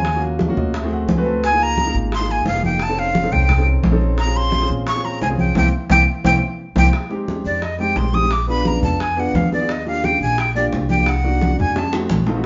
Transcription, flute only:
Already playing: G#5
1.45 G#5
1.63 A#5
2.15 C6
2.31 G#5
2.47 F5
2.65 G5
2.83 A5
2.99 F5
3.32 G5
4.19 A#5
4.37 C6
4.88 C#6
5.05 A#5
5.22 G#5
5.39 G5
5.58 G5
5.91 G5
6.26 G5
6.78 G5
7.46 D5
7.63 D#5
7.79 G5
7.97 C6
8.14 D#6
8.32 D6
8.49 B5
8.67 A#5
8.83 A5
9.01 G#5
9.20 F#5
9.36 F5
9.53 D5
9.71 D#5
9.88 F5
10.05 G5
10.22 G#5
10.39 G5
10.56 D5
10.90 G5
11.09 F#5
11.60 G#5
11.78 A5

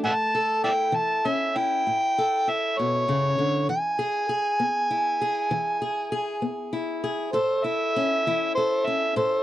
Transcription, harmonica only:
0.05 E5 F#5 A5
0.64 D5 E5 G5
0.96 A5
1.27 E5
1.57 G5
2.50 E5
2.78 C#5
3.70 G#5
7.33 C5
7.64 E5
8.55 C5
8.86 E5
9.17 C5

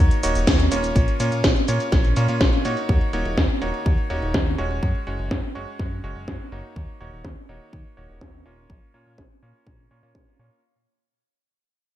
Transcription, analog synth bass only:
0.24 D#1
0.35 D#1
0.47 D#2
0.72 D#1
0.96 A#1
1.20 A#2
1.32 A#2
1.44 A#1
1.68 A#2
1.92 A#1
2.17 A#2
2.29 A#2
2.41 A#1
2.65 A#2
2.89 D#2
3.14 D#1
3.26 D#1
3.38 D#2
3.62 D#1
3.86 D#2
4.10 D#1
4.23 D#1
4.34 D#2
4.59 D#1
4.83 F#2
5.07 F#1
5.19 F#1
5.31 F#2
5.56 F#1
5.80 F#2
6.04 F#1
6.16 F#1
6.28 F#2
6.52 F#1
6.76 D#2
7.00 D#1
7.13 D#1
7.25 D#2
7.49 D#1
7.73 D#2
7.97 D#1
8.10 D#1
8.21 D#2
8.46 D#1
8.70 A#1
8.94 A#2
9.06 A#2
9.18 A#1
9.42 A#2
9.67 A#1
9.91 A#2
10.03 A#2
10.15 A#1
10.39 A#2

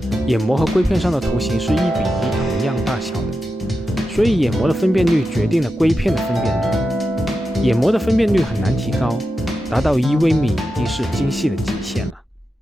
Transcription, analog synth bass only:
0.03 C2
0.12 D2
0.57 E2
0.85 D2
0.95 D2
1.22 A1
1.40 C2
1.68 D2
1.95 G1
2.05 F1
2.23 G1
2.32 F1
2.77 G1
3.06 F1
3.15 F1
3.43 G1
3.60 G1
3.88 F1
4.15 E1
4.25 G1
4.43 F1
4.53 E1
4.98 B1
5.26 A1
5.35 A1
5.63 G1
5.81 G1
6.08 A1
6.35 B1
6.45 A1
6.63 B1
6.73 C2
7.18 D2
7.46 C2
7.55 C2
7.83 D2
8.01 D2
8.28 C2
8.56 B1
8.65 B1
8.83 C2
8.93 D2
9.38 E2
9.66 D2
9.75 D2
10.03 D3
10.30 D3
10.49 D2
10.76 D3
11.03 E2
11.13 F1
11.58 G1
11.86 F1
11.95 F1

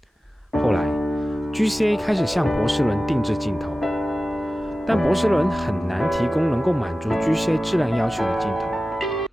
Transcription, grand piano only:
0.53 D2 D3 D4 F#4 A4 D5
1.91 A4 D5
2.18 B4 E5
2.31 A4 D5
2.44 D2 D3 D4 G4 B4 D5
3.81 D4 G4 B4 E5
4.91 E2 E3 E4 G4 B4 C#5
4.98 D5
6.00 E4 G4 B4 C#5
7.10 A1 A2 E4 A4 C#5 E5
7.92 E5
8.00 F#5
8.18 E4 A4 C#5 E5 G5
8.37 F#5
8.56 G5
8.73 A5
8.92 B5
9.11 C#6

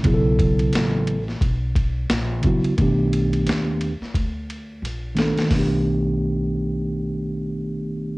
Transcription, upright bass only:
0.05 B1
0.74 A1
1.41 B1
2.10 A#1
2.65 muted upright bass stroke
2.78 B1
3.46 D#2
4.01 muted upright bass stroke
4.15 D2
4.82 A#1
5.37 muted upright bass stroke
5.51 B1

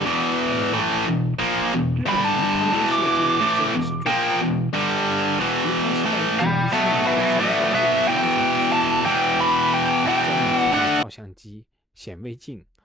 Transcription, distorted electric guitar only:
0.05 E2 B2 E3
0.73 A2 E3 A3
1.06 E2 B2
1.39 A#2 F3 A#3
1.73 E2 B2
2.06 G2 D3 G3
2.73 E2 B2 E3
3.40 A2 E3 A3
3.73 E2 B2
4.06 A#2 F3 A#3
4.41 E2 B2
4.73 G2 D3 G3
5.39 E2 B2 E3
6.06 A2 E3 A3
6.40 E2 B2
6.73 B2 F#3 B3
7.40 A2 E3 A3
7.73 B2 F#3 B3
8.06 E2 B2 E3
9.06 E2 B2 E3
10.05 E2 B2 E3
10.72 D3 A3 D4

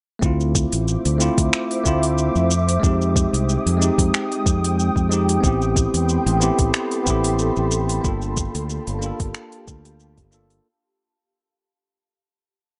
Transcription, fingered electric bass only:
0.22 D2
0.73 A1
1.06 D2
1.38 D2
1.85 D2
2.35 F2
2.83 F2
3.33 C2
3.66 F2
3.98 F2
4.46 F2
4.96 F2
5.43 A1
5.94 E2
6.26 A1
6.59 A1
7.06 A1
7.57 A1
8.04 G1
8.55 D2
8.87 G1
9.20 G1
9.67 D2
10.18 G1

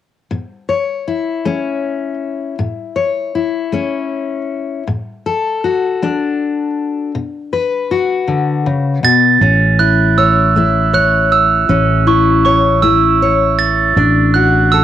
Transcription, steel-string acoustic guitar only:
0.31 A2
0.69 C#5
1.08 E4
1.45 A3 C#4
2.59 A2
2.96 C#5
3.35 E4
3.72 A3 C#4
4.87 A2
5.26 A4
5.64 F#4
6.02 A3 D4
7.15 B2
7.53 B4
7.91 F#4
8.27 D3
8.66 C#3
9.03 B2
9.41 A2 C#4
9.79 E4
10.18 C#5
10.56 A3 E4
10.94 C#5
11.69 A2 C#4
12.07 E4
12.45 C#5
12.83 A3 E4
13.22 C#5
13.97 A2 D4
14.35 F#4
14.74 A4

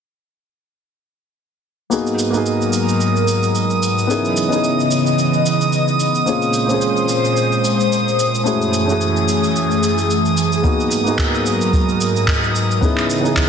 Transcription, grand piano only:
1.90 A#3 B3 D#4 F#4 G#4
2.30 A#3 B3 D#4
2.35 F#4 G#4
4.07 B3 C#4 D#4 E4 G#4
4.48 B3 C#4 D#4
4.53 E4 G#4
6.26 A#3 C4 C#4 F4 G#4
6.66 A#3 C4 C#4
6.71 F4 G#4
8.44 A3 C#4 E4 F#4 G#4
8.85 A3 C#4 E4
8.90 F#4 G#4
10.62 A#3 B3 D#4 F#4 G#4
11.03 A#3 B3 D#4
11.08 F#4 G#4
12.81 B3 C#4 D#4 E4 G#4
13.21 B3 C#4 D#4
13.26 E4 G#4

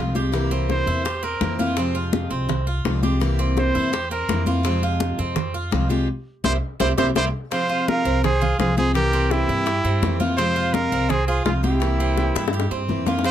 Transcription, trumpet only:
0.71 C5
1.24 A#4
3.59 C5
4.11 A#4
6.44 C5
6.80 C5
6.98 C5
7.17 C5
7.52 C5
7.88 A#4
8.24 G#4
8.59 G#4
8.77 G#4
8.94 G4
9.31 E4
10.37 C5
10.73 A#4
11.10 G#4
11.27 G#4
11.45 F4
11.64 E4
13.26 C5

